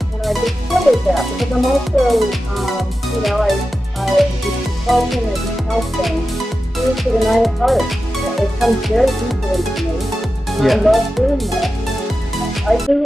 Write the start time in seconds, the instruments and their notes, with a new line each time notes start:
0.01 analog synth bass E1, kick, closed hi-hat
0.12 closed hi-hat
0.24 analog synth bass E1, open hi-hat
0.35 supersaw synth G#3 B3 E4 G#4 B4, synth pluck B5, closed hi-hat
0.47 analog synth bass E1, kick, clap, closed hi-hat
0.59 closed hi-hat
0.70 analog synth bass E1, supersaw synth G#3 B3 E4 G#4 C#5, synth pluck C#6, open hi-hat
0.82 closed hi-hat
0.93 analog synth bass B1, supersaw synth F#3 B3 C#4 F#4 B4, synth pluck B5, kick, closed hi-hat
1.05 closed hi-hat
1.17 analog synth bass B1, supersaw synth F#3 B3 C#4 F#4 B4, synth pluck B5, open hi-hat
1.28 closed hi-hat
1.40 analog synth bass B1, kick, clap, closed hi-hat
1.52 closed hi-hat
1.63 analog synth bass B1, supersaw synth F#3 B3 C#4 F#4 D#5, synth pluck D#6, open hi-hat
1.75 closed hi-hat
1.87 analog synth bass B1, kick, closed hi-hat
1.98 supersaw synth F#3 B3 C#4 F#4 C#5, synth pluck C#6, closed hi-hat
2.10 analog synth bass B1, open hi-hat
2.21 supersaw synth F#3 B3 C#4 F#4 B4, synth pluck B5, closed hi-hat
2.33 analog synth bass B1, kick, clap, closed hi-hat
2.45 closed hi-hat
2.56 analog synth bass B1, open hi-hat
2.68 supersaw synth F#3 B3 C#4 F#4 B4, synth pluck B5, closed hi-hat
2.80 analog synth bass B1, kick, closed hi-hat
2.91 open hi-hat
3.03 analog synth bass B1, supersaw synth F#3 B3 C#4 F#4 D#5, synth pluck D#6, open hi-hat
3.15 closed hi-hat
3.26 analog synth bass B1, kick, clap, closed hi-hat
3.38 closed hi-hat
3.49 analog synth bass B1, supersaw synth F#3 B3 C#4 F#4 A4, synth pluck A5, open hi-hat
3.61 closed hi-hat
3.73 analog synth bass B1, kick, closed hi-hat, reverse cymbal
3.84 closed hi-hat
3.96 analog synth bass B1, open hi-hat
4.07 supersaw synth F#3 B3 C#4 F#4 B4, synth pluck B5, closed hi-hat
4.19 analog synth bass B1, kick, clap, closed hi-hat
4.31 closed hi-hat
4.42 analog synth bass B1, supersaw synth F#3 B3 C#4 F#4 C#5, synth pluck C#6, open hi-hat
4.54 closed hi-hat
4.66 analog synth bass E1, supersaw synth G#3 B3 E4 G#4 B4, synth pluck B5, kick, closed hi-hat, crash
4.77 closed hi-hat
4.88 analog synth bass E1, grand piano E3 G#3 B3 G#4, supersaw synth G#3 B3 E4 G#4 B4, synth pluck B5, open hi-hat
5.01 closed hi-hat
5.12 analog synth bass E1, kick, clap, closed hi-hat
5.23 grand piano E3 G#3 B3 G#4, closed hi-hat
5.35 analog synth bass E1, supersaw synth G#3 B3 E4 G#4 E5, synth pluck E6, open hi-hat
5.47 closed hi-hat
5.58 analog synth bass E1, grand piano E3 G#3 B3 G#4, kick, closed hi-hat
5.70 supersaw synth G#3 B3 E4 G#4 C#5, synth pluck C#6, closed hi-hat
5.82 analog synth bass E1, open hi-hat
5.93 grand piano E3 G#3 B3 G#4, supersaw synth G#3 B3 E4 G#4 B4, synth pluck B5, closed hi-hat
6.05 analog synth bass E1, kick, clap, closed hi-hat
6.16 grand piano E3 G#3 B3 G#4, closed hi-hat
6.28 analog synth bass E1, open hi-hat
6.40 grand piano E3 G#3 B3 G#4, supersaw synth G#3 B3 E4 G#4 B4, synth pluck B5, closed hi-hat
6.52 analog synth bass E1, kick, closed hi-hat
6.63 closed hi-hat
6.75 analog synth bass E1, grand piano E3 G#3 B3 G#4, supersaw synth G#3 B3 E4 G#4 E5, synth pluck E6, open hi-hat
6.87 closed hi-hat
6.98 analog synth bass E1, kick, clap, closed hi-hat
7.09 grand piano E3 G#3 B3 G#4, closed hi-hat
7.21 analog synth bass E1, supersaw synth G#3 B3 E4 G#4 B4, synth pluck B5, open hi-hat
7.33 closed hi-hat
7.44 analog synth bass E1, grand piano E3 G#3 B3 G#4, kick, closed hi-hat
7.57 closed hi-hat
7.68 analog synth bass E1, open hi-hat
7.79 grand piano E3 G#3 B3 G#4, supersaw synth G#3 B3 E4 G#4 B4, synth pluck B5, closed hi-hat
7.91 analog synth bass E1, kick, clap, closed hi-hat
8.02 grand piano E3 G#3 B3 G#4, closed hi-hat
8.14 analog synth bass E1, supersaw synth G#3 B3 E4 G#4 C#5, synth pluck C#6, open hi-hat
8.26 grand piano E3 G#3 B3 G#4, closed hi-hat
8.38 analog synth bass F#1, supersaw synth A3 C#4 F#4 G#4 A4, synth pluck A5, kick, closed hi-hat
8.49 closed hi-hat
8.61 analog synth bass F#1, grand piano F#3 A3 C#4 G#4, supersaw synth A3 C#4 F#4 G#4 A4, synth pluck G#5, open hi-hat
8.73 closed hi-hat
8.84 analog synth bass F#1, kick, clap, closed hi-hat
8.95 grand piano F#3 A3 C#4 G#4, closed hi-hat
9.07 analog synth bass F#1, supersaw synth A3 C#4 F#4 G#4 A4, synth pluck A5, open hi-hat
9.19 closed hi-hat
9.30 analog synth bass F#1, grand piano F#3 A3 C#4 G#4, kick, closed hi-hat
9.42 supersaw synth A3 C#4 F#4 G#4 A4, synth pluck A5, closed hi-hat
9.54 analog synth bass F#1, open hi-hat
9.65 grand piano F#3 A3 C#4 G#4, supersaw synth A3 C#4 F#4 G#4 A4, synth pluck G#5, closed hi-hat
9.77 analog synth bass F#1, kick, clap, closed hi-hat
9.88 grand piano F#3 A3 C#4 G#4, closed hi-hat
10.00 analog synth bass F#1, open hi-hat
10.12 grand piano F#3 A3 C#4 G#4, supersaw synth A3 C#4 F#4 G#4 A4, synth pluck A5, closed hi-hat
10.24 analog synth bass F#1, kick, closed hi-hat
10.35 closed hi-hat
10.46 analog synth bass F#1, grand piano F#3 A3 C#4 G#4, supersaw synth A3 C#4 F#4 G#4 A4, synth pluck G#5, open hi-hat
10.59 closed hi-hat
10.70 analog synth bass F#1, kick, clap, closed hi-hat
10.81 grand piano F#3 A3 C#4 G#4, closed hi-hat
10.94 analog synth bass F#1, supersaw synth A3 C#4 F#4 G#4 A4, synth pluck A5, open hi-hat
11.05 closed hi-hat
11.16 analog synth bass F#1, grand piano F#3 A3 C#4 G#4, kick, closed hi-hat
11.29 closed hi-hat
11.40 analog synth bass F#1, open hi-hat
11.51 grand piano F#3 A3 C#4 G#4, supersaw synth A3 C#4 F#4 G#4 A4, synth pluck G#5, closed hi-hat
11.63 analog synth bass F#1, kick, clap, closed hi-hat
11.74 grand piano F#3 A3 C#4 G#4, closed hi-hat
11.87 analog synth bass F#1, supersaw synth A3 C#4 F#4 G#4 A4, synth pluck A5, open hi-hat
11.98 grand piano F#3 A3 C#4 G#4, closed hi-hat
12.10 analog synth bass E1, supersaw synth G#3 B3 E4 G#4 B4, synth pluck B5, kick, closed hi-hat
12.22 closed hi-hat
12.33 analog synth bass E1, grand piano E3 G#3 B3 G#4, supersaw synth G#3 B3 E4 G#4 B4, synth pluck B5, open hi-hat, ride
12.45 closed hi-hat
12.56 analog synth bass E1, kick, clap, closed hi-hat
12.67 grand piano E3 G#3 B3 G#4, closed hi-hat
12.80 analog synth bass E1, supersaw synth G#3 B3 E4 G#4 E5, synth pluck E6, open hi-hat, ride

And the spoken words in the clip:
and I discovered that because I'm also, um, you know, I I do consulting, I do counseling through to the nine of hearts. It comes very easily to me, and Yes. I love doing it. I do